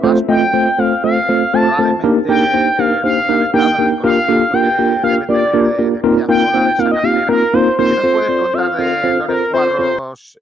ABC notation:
X:1
M:4/4
L:1/16
Q:1/4=120
K:Fmix
V:1 name="Analog synth lead"
z2 g4 f2 f4 a3 z | z2 g4 f2 f4 g3 z | f4 g4 f2 d4 z2 | z2 g4 f e f2 B2 c2 c2- |
c4 f2 f4 B2 c2 c2 |]
V:2 name="Tine electric piano"
[A,CFAc]2 [A,CFAe]2 [A,CFAc]2 [A,CFAc]2 [A,CFAc]2 [A,CFAc]2 [A,CFAc]2 [A,CFAc]2 | [B,DEGB]2 [B,DEGB]2 [B,DEGc]2 [B,DEGB]2 [B,DEGc]2 [B,DEGB]2 [B,DEGB]2 [B,DEGB]2 | [B,DFGB]2 [B,DFGA]2 [B,DFGB]2 [B,DFGB]2 [B,DFGB]2 [B,DFGB]2 [B,DFGB]2 [B,DFGB]2 | [B,CEFB]2 [B,CEFB]2 [B,CEFc]2 [B,CEFB]2 [B,CEFG]2 [B,CEFB]2 [B,CEFB]2 [B,CEFB]2 |
[CFAc]2 [CFAd]2 [CFAc]2 [CFAc]2 [CFAc]2 [CFAc]2 [CFAc]2 [CFAc]2 |]